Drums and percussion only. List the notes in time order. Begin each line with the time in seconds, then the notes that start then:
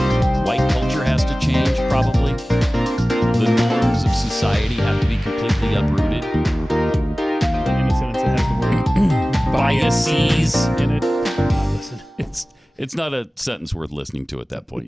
0.10 tambourine, shaker
0.22 kick, closed hi-hat, tambourine, shaker
0.34 shaker
0.46 open hi-hat, tambourine, shaker
0.58 shaker
0.69 kick, snare, clap, closed hi-hat, tambourine, shaker
0.82 shaker
0.94 open hi-hat, tambourine, shaker
1.06 shaker
1.18 kick, closed hi-hat, tambourine, shaker
1.30 tambourine, shaker
1.42 open hi-hat, tambourine, shaker
1.54 shaker
1.65 kick, snare, clap, closed hi-hat, tambourine, shaker
1.78 shaker
1.90 open hi-hat, tambourine, shaker
2.02 shaker
2.14 kick, closed hi-hat, tambourine, shaker
2.26 tambourine, shaker
2.38 open hi-hat, tambourine, shaker
2.50 shaker
2.61 kick, snare, clap, closed hi-hat, tambourine, shaker
2.74 shaker
2.86 open hi-hat, tambourine, shaker
2.98 shaker
3.10 closed hi-hat, tambourine, shaker
3.22 shaker
3.34 open hi-hat, tambourine, shaker
3.46 shaker
3.57 snare, clap, closed hi-hat, tambourine, shaker
3.70 shaker
3.82 open hi-hat, tambourine, shaker
3.94 shaker
4.06 kick
4.53 kick, snare, clap
5.02 kick
5.49 kick, snare, clap
5.98 kick, closed hi-hat
6.22 closed hi-hat
6.45 kick, snare, clap, closed hi-hat
6.70 closed hi-hat
6.94 kick, closed hi-hat
7.18 closed hi-hat
7.41 kick, snare, clap, closed hi-hat
7.66 closed hi-hat
7.90 kick, closed hi-hat, tambourine
8.14 closed hi-hat, tambourine
8.37 kick, snare, clap, closed hi-hat, tambourine
8.62 closed hi-hat, tambourine
8.86 kick, closed hi-hat, tambourine
9.10 closed hi-hat, tambourine
9.22 tambourine
9.33 kick, snare, clap, closed hi-hat, tambourine
9.58 closed hi-hat, tambourine
9.70 tambourine
9.82 closed hi-hat, tambourine
10.06 open hi-hat, tambourine
10.29 snare, clap, closed hi-hat, tambourine
10.54 open hi-hat, tambourine
10.78 closed hi-hat, tambourine
11.02 open hi-hat, tambourine
11.14 tambourine
11.25 snare, clap, closed hi-hat, tambourine
11.50 kick, crash, tambourine